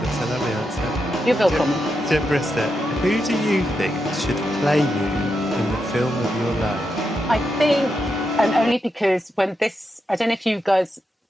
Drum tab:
CC |x-x-x-x-x-x-x---|x---------------|----------------|x---------------|
HH |----------------|--o-o-o-o-o-o-o-|o-o-o-o-o-o-o-o-|--o-o-o-o-o-o-o-|
SD |----o-------o-o-|----o-------o---|----o------oo---|----o------oo---|
BD |o-------o-o-----|o------oo-------|o------oo-----o-|-------oo-----o-|

CC |----------------|x---------------|
HH |o-o-o-o-o-o-o-o-|--o-o-o-o-o---o-|
SD |----o------oo---|----o-------o---|
BD |-------oo-----o-|o------oo-------|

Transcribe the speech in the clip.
That's a lovely answer. you're welcome. Jen Brister, who do you think should play you in the film of your life? I think, and only because when this, I don't know if you guys,